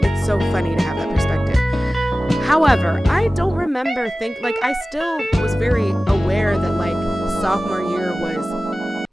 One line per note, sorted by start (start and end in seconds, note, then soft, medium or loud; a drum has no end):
0.02 0.99 F#1 loud
0.02 0.22 F#3 medium
0.02 0.22 A#3 medium
0.02 0.22 E4 medium
0.02 0.21 G#4 medium
0.02 0.40 A#4 medium
0.02 kick loud
0.02 closed hi-hat medium
0.22 1.26 G#3 medium
0.22 1.26 A#3 medium
0.22 1.26 C#4 medium
0.22 1.26 E4 medium
0.22 muted clean electric guitar stroke soft
0.40 0.60 F#3 medium
0.40 0.60 A#3 medium
0.40 0.60 E4 medium
0.40 0.59 G#4 medium
0.40 0.78 A#4 medium
0.60 muted clean electric guitar stroke soft
0.78 1.17 A#4 medium
0.78 snare loud
0.78 closed hi-hat medium
0.97 1.15 A#3 soft
0.97 1.16 E4 soft
0.97 1.16 G#4 medium
0.97 snare soft
1.15 1.49 F#1 medium
1.15 1.36 F#3 medium
1.15 1.36 A#3 medium
1.15 1.35 E4 medium
1.15 1.34 G#4 medium
1.15 1.56 C#5 medium
1.15 kick medium
1.36 1.54 G#3 medium
1.36 1.54 A#3 medium
1.36 1.54 C#4 medium
1.36 1.54 E4 medium
1.36 muted clean electric guitar stroke soft
1.54 2.51 B1 medium
1.54 1.91 B4 medium
1.54 muted clean electric guitar stroke soft
1.54 kick loud
1.54 closed hi-hat medium
1.73 1.90 B2 medium
1.73 1.91 A3 medium
1.73 1.91 C#4 medium
1.73 1.91 D#4 medium
1.91 2.31 B4 medium
1.91 muted clean electric guitar stroke soft
2.12 3.06 F#3 medium
2.12 3.06 A3 medium
2.12 3.06 C#4 medium
2.12 3.06 D#4 medium
2.29 2.49 B2 medium
2.29 2.49 A3 medium
2.29 2.48 C#4 medium
2.29 2.48 D#4 medium
2.29 2.66 B4 medium
2.29 snare loud
2.29 closed hi-hat medium
2.49 muted clean electric guitar stroke soft
2.67 3.00 F#2 medium
2.67 3.08 C#5 medium
2.67 muted clean electric guitar stroke soft
2.67 kick medium
2.87 muted clean electric guitar stroke soft
3.05 3.58 F#1 medium
3.05 3.25 F#3 medium
3.05 3.25 A#3 medium
3.05 3.24 E4 medium
3.05 3.23 G#4 medium
3.05 kick loud
3.05 closed hi-hat medium
3.05 crash medium
3.25 3.67 G#3 medium
3.25 3.67 A#3 medium
3.25 3.67 C#4 medium
3.25 3.67 E4 medium
3.25 muted clean electric guitar stroke soft
3.86 4.02 F#5 loud
4.05 4.24 E5 medium
4.24 4.41 C#5 medium
4.43 4.59 A4 medium
4.62 4.81 F#5 medium
4.81 4.97 E5 medium
5.00 5.17 C#5 medium
5.19 5.35 A4 medium
5.33 5.73 G1 loud
5.33 5.52 G3 medium
5.33 6.03 A3 medium
5.33 6.03 B3 medium
5.33 5.52 B3 medium
5.33 6.03 D4 medium
5.33 6.03 F4 medium
5.33 5.52 F4 medium
5.33 5.51 A4 medium
5.33 kick medium
5.33 snare loud
5.33 closed hi-hat medium
5.38 5.72 B4 loud
5.52 muted clean electric guitar stroke soft
5.71 6.03 G2 medium
5.71 6.08 C#5 medium
5.71 muted clean electric guitar stroke soft
5.71 kick medium
5.90 muted clean electric guitar stroke soft
6.07 9.05 F#1 medium
6.07 9.05 F#3 medium
6.07 9.05 G#3 medium
6.07 9.05 A#3 medium
6.07 9.05 C#4 medium
6.07 9.05 E4 medium
6.07 kick loud
6.07 crash medium
6.12 9.05 E4 medium
6.12 9.05 G#4 medium
6.47 7.50 E5 loud
7.50 8.00 D5 loud
7.98 8.38 F#5 medium
8.37 8.76 E5 medium
8.74 9.05 F#5 medium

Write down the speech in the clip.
it's so funny to have that perspective. However i don't remember think like i still was very aware that like sophomore year was